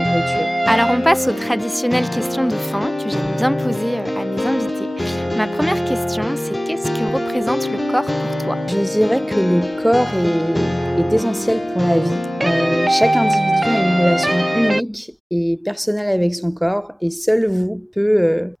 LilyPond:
<<
  \new Staff \with { instrumentName = "Lead electric guitar" } { \time 4/4 \key c \minor \tempo 4 = 97 f''4. r2 r8 | r1 | r1 | r1 |
r1 | ees''8. g''8. g''8 f''4 ees''8. c''16 | }
  \new Staff \with { instrumentName = "Steel-string acoustic guitar" } { \time 4/4 \key c \minor <f, c f aes c' aes'>8 <f aes c' aes'>8 <f, c f aes c' aes'>4 <g bes ees' f'>8 <bes ees' f'>8 <bes, d f bes c' f'>8 <f bes c' f'>8 | <c ees c' d' g'>8 <c' d' g'>8 <c ees c' d' g'>4 <aes c' ees' bes'>8 <c' ees' bes'>8 <aes c' ees' bes'>8 <c' ees' bes'>8 | <f, c f aes f' aes'>8 <f aes f' aes'>8 <f, c f aes f' aes'>4 <ees bes f' g'>8 <bes f' g'>8 <ees bes f' g'>8 <bes f' g'>8 | <c ees c' d' g'>8 <c' d' g'>8 <c ees c' d' g'>4 <aes c' ees' bes'>8 <c' ees' bes'>8 <aes c' ees' bes'>8 <c' ees' bes'>8 |
<f, c f aes f' aes'>8 <f aes f' aes'>8 <f, c f aes f' aes'>4 <g bes ees' f'>8 <bes ees' f'>8 <bes, d f bes c' f'>8 <f bes c' f'>8 | <c ees c' ees' g'>8 <c' ees' g'>8 <ees c' ees' g'>4 <c ees c' ees' g'>4 <ees c' ees' g'>4 | }
>>